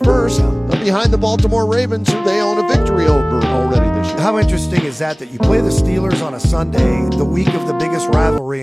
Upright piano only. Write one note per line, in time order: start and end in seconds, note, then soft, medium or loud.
0.01 2.68 C4 medium
0.01 0.12 C#4 medium
0.06 2.73 D4 medium
0.06 2.71 G4 medium
0.06 2.72 G#4 medium
2.70 5.38 A#3 medium
2.70 5.39 D5 medium
2.76 5.41 F4 medium
2.76 5.42 G4 medium
5.40 6.74 A3 medium
5.40 6.75 C4 medium
5.45 6.77 D#4 medium
5.45 6.78 G4 medium
6.75 8.07 A#3 medium
6.75 8.10 C4 medium
6.80 8.13 F#3 medium
6.80 8.11 F4 medium
8.09 8.38 A#3 medium
8.09 8.38 D4 medium
8.14 8.38 F4 medium
8.14 8.38 A4 medium